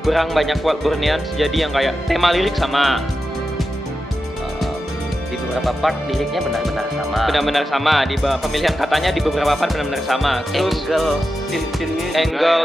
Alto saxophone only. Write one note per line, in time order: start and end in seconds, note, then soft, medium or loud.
0.04 0.16 A4 loud
0.30 0.77 A4 loud
0.81 1.04 A#4 loud
1.06 1.53 C5 loud
1.57 1.81 C5 loud
1.82 2.09 F4 medium
2.08 2.35 E4 medium
2.33 2.86 D4 loud
2.84 3.11 E4 medium
3.10 3.86 G4 medium
4.11 4.35 A4 medium
4.37 4.89 A4 medium
4.88 5.14 A#4 medium
5.13 5.91 C5 loud
5.89 7.67 D5 loud
8.69 9.19 E5 loud
9.20 9.67 D5 loud
9.70 10.18 C5 loud
10.21 10.73 A#4 loud
10.72 11.73 G4 loud
11.74 12.13 G4 medium
12.12 12.30 A#4 medium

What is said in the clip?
berang banyak Walburnians jadi yang kayak tema lirik sama. Hmm. Em, di beberapa part liriknya benar-benar sama. benar-benar sama di pemilihan katanya di beberapa part benar-benar sama terus Angle Scene-scene-nya juga angle